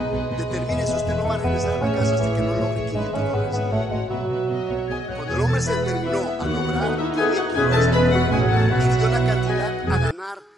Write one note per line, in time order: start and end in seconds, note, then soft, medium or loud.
0.00 0.67 G#3 medium
0.00 0.11 G#4 soft
0.00 0.12 B4 medium
0.00 0.10 D#5 soft
0.12 0.20 B1 medium
0.12 0.20 B2 medium
0.12 0.29 G#4 soft
0.12 0.31 B4 medium
0.12 0.29 D#5 soft
0.30 0.39 B1 medium
0.30 0.38 B2 medium
0.30 0.49 G#4 medium
0.30 0.49 B4 medium
0.30 0.47 D#5 soft
0.49 0.58 B1 medium
0.49 0.57 B2 medium
0.49 0.67 G#4 medium
0.49 0.68 B4 medium
0.49 0.67 D#5 medium
0.66 0.77 E1 medium
0.66 0.76 E2 medium
0.66 1.24 G#3 medium
0.66 0.86 G#4 medium
0.66 0.88 B4 medium
0.66 0.85 E5 medium
0.87 0.96 E1 medium
0.87 0.94 E2 medium
0.87 1.05 G#4 medium
0.87 1.05 B4 medium
0.87 1.05 E5 medium
1.06 1.14 E1 medium
1.06 1.13 E2 medium
1.06 1.24 G#4 soft
1.06 1.25 B4 medium
1.06 1.24 E5 soft
1.24 1.34 E1 medium
1.24 1.32 E2 medium
1.24 1.33 A3 medium
1.24 1.42 G#4 soft
1.24 1.43 B4 medium
1.24 1.43 E5 soft
1.43 1.52 E1 medium
1.43 1.51 E2 medium
1.43 1.83 B3 medium
1.43 1.61 G#4 medium
1.43 1.62 B4 medium
1.43 1.61 E5 medium
1.62 1.71 E1 medium
1.62 1.70 E2 medium
1.62 1.80 G#4 medium
1.62 1.81 B4 medium
1.62 1.81 E5 soft
1.81 1.90 A1 medium
1.81 1.89 A2 medium
1.81 2.19 C#4 medium
1.81 1.99 G#4 soft
1.81 2.00 C#5 medium
1.81 2.00 E5 medium
2.00 2.09 A1 medium
2.00 2.08 A2 medium
2.00 2.19 G#4 soft
2.00 2.19 C#5 medium
2.00 2.18 E5 medium
2.18 2.28 A1 medium
2.18 2.26 A2 medium
2.18 2.68 E3 medium
2.18 2.37 G#4 medium
2.18 2.38 C#5 medium
2.18 2.38 E5 medium
2.38 2.46 A1 medium
2.38 2.45 A2 medium
2.38 2.56 G#4 soft
2.38 2.57 C#5 medium
2.38 2.57 E5 soft
2.56 2.65 A1 medium
2.56 2.64 A2 medium
2.56 2.74 G#4 soft
2.56 2.75 C#5 medium
2.56 2.76 E5 medium
2.76 2.84 A1 medium
2.76 2.83 A2 medium
2.76 2.93 G#4 medium
2.76 2.95 C#5 soft
2.76 2.92 E5 medium
2.93 3.03 G#1 medium
2.93 3.03 G#2 medium
2.93 3.16 G#3 medium
2.93 3.13 G#4 soft
2.93 3.14 B4 medium
2.93 3.12 E5 medium
3.13 3.22 G#1 medium
3.13 3.21 G#2 medium
3.13 3.35 C#4 medium
3.13 3.32 G#4 soft
3.13 3.32 B4 soft
3.13 3.30 E5 soft
3.32 3.41 G#1 medium
3.32 3.41 G#2 medium
3.32 3.52 B3 medium
3.32 3.51 G#4 soft
3.32 3.51 B4 soft
3.32 3.51 E5 soft
3.52 3.61 G#1 soft
3.52 3.60 G#2 soft
3.52 3.71 B3 medium
3.52 3.71 G#4 soft
3.52 3.71 B4 soft
3.52 3.71 E5 soft
3.70 3.79 A1 soft
3.70 3.79 A2 soft
3.70 3.81 A3 medium
3.70 3.89 F#4 soft
3.70 3.90 C#5 soft
3.70 3.89 F#5 soft
3.90 3.99 A1 soft
3.90 3.99 A2 soft
3.90 4.00 G#3 medium
3.90 4.09 F#4 soft
3.90 4.11 C#5 soft
3.90 4.10 F#5 soft
4.09 4.19 B1 soft
4.09 4.18 B2 soft
4.09 4.87 F#3 medium
4.09 4.28 F#4 soft
4.09 4.30 B4 soft
4.09 4.28 E5 soft
4.29 4.38 B1 soft
4.29 4.38 B2 soft
4.29 4.47 F#4 soft
4.29 4.51 B4 soft
4.29 4.49 E5 soft
4.48 4.58 B1 soft
4.48 4.57 B2 soft
4.48 4.68 F#4 soft
4.48 4.68 D#5 soft
4.48 4.69 E5 soft
4.69 4.77 B1 soft
4.69 4.77 B2 soft
4.69 4.87 F#4 soft
4.69 4.89 C#5 soft
4.69 4.89 E5 soft
4.88 4.97 B1 soft
4.88 4.97 B2 soft
4.88 5.07 F#4 soft
4.88 4.98 G#4 medium
4.88 5.08 D#5 soft
4.88 5.10 D#5 medium
4.88 4.98 G#5 medium
4.88 5.07 G#6 medium
5.08 5.17 B1 soft
5.08 5.16 B2 soft
5.08 5.27 F#4 soft
5.08 5.18 F#4 soft
5.08 5.29 C#5 soft
5.08 5.28 D#5 soft
5.08 5.28 F#5 soft
5.08 5.27 F#6 soft
5.28 5.60 E1 medium
5.28 5.60 E2 medium
5.28 5.38 G#4 medium
5.28 5.48 G#5 medium
5.28 5.46 G#6 medium
5.47 5.57 A4 medium
5.47 5.56 A5 medium
5.47 5.65 A6 medium
5.66 5.80 E3 soft
5.66 6.02 G#3 soft
5.66 5.81 B3 soft
5.66 5.81 E4 soft
5.66 5.80 B4 soft
5.66 5.75 B4 soft
5.66 5.85 B4 medium
5.66 5.74 E5 soft
5.66 5.86 B5 medium
5.66 5.85 B6 medium
5.86 5.94 F#4 medium
5.86 6.05 F#5 medium
5.86 6.04 F#6 medium
6.04 6.18 E3 medium
6.04 6.41 B3 medium
6.04 6.20 B3 medium
6.04 6.43 E4 medium
6.04 6.21 E4 soft
6.04 6.18 B4 soft
6.04 6.14 B4 medium
6.04 6.42 E5 medium
6.04 6.12 E5 soft
6.04 6.41 E6 medium
6.42 6.74 D#2 medium
6.42 6.75 D#2 medium
6.42 6.80 B3 medium
6.42 6.99 F#4 medium
6.42 6.98 F#5 medium
6.42 6.95 F#6 medium
6.80 6.94 A3 medium
6.80 6.95 B3 medium
6.80 7.55 D#4 medium
6.80 6.96 A4 medium
6.80 6.95 B4 medium
6.80 6.90 B4 medium
6.80 6.87 F#5 medium
6.98 7.18 E4 medium
6.98 7.06 E5 medium
6.98 7.16 E6 medium
7.17 7.32 A3 medium
7.17 7.32 B3 medium
7.17 7.28 G#4 loud
7.17 7.32 A4 medium
7.17 7.27 B4 medium
7.17 7.33 B4 medium
7.17 7.27 F#5 medium
7.17 7.25 G#5 loud
7.17 7.36 G#6 medium
7.36 7.46 F#4 medium
7.36 7.44 F#5 medium
7.36 7.55 F#6 medium
7.54 8.28 E1 medium
7.54 8.28 E2 medium
7.54 7.91 G#3 medium
7.54 7.93 C#4 medium
7.54 7.66 G#4 loud
7.54 7.92 B4 medium
7.54 7.92 E5 medium
7.54 7.62 G#5 loud
7.54 7.73 G#6 loud
7.72 7.84 A4 loud
7.72 7.80 A5 medium
7.72 7.94 A6 medium
7.92 8.34 G#3 medium
7.92 8.08 B3 medium
7.92 8.32 B3 medium
7.92 8.08 G#4 medium
7.92 8.31 B4 medium
7.92 8.13 B4 loud
7.92 8.35 B4 medium
7.92 8.33 E5 medium
7.92 8.00 B5 loud
8.11 8.23 F#4 medium
8.11 8.31 F#5 medium
8.11 8.31 F#6 medium
8.31 8.71 A1 medium
8.31 8.70 A2 medium
8.31 8.70 F#3 medium
8.31 8.45 C#4 medium
8.31 8.69 C#4 medium
8.31 8.46 F#4 medium
8.31 8.53 G#4 medium
8.31 8.73 C#5 medium
8.31 8.71 F#5 medium
8.31 8.70 F#5 medium
8.31 8.39 G#5 medium
8.31 8.51 G#6 medium
8.50 8.70 A4 medium
8.50 8.70 A5 medium
8.50 8.70 A6 medium
8.70 9.67 B1 medium
8.70 9.67 B2 medium
8.70 9.65 F#3 soft
8.70 9.46 F#3 medium
8.70 9.46 F#4 medium
8.70 9.48 B4 medium
8.70 9.51 E5 soft
8.70 9.49 E5 medium
8.70 9.46 F#5 medium
8.70 9.45 F#6 medium
9.08 9.23 B3 soft
9.08 9.22 E4 soft
9.48 9.67 F#3 soft
9.48 9.63 B3 soft
9.48 9.63 D#4 soft
9.48 9.57 G#4 medium
9.48 9.58 B4 soft
9.48 9.68 D#5 soft
9.48 9.67 G#5 medium
9.48 9.67 G#6 medium
9.67 9.86 F#4 soft
9.67 9.86 F#5 medium
9.67 9.86 F#6 soft
9.86 10.11 E1 medium
9.86 10.11 E2 medium
9.86 9.95 G#4 medium
9.86 10.05 G#5 medium
9.86 10.04 G#6 medium
10.05 10.11 A4 medium
10.05 10.11 A5 medium
10.05 10.11 A6 medium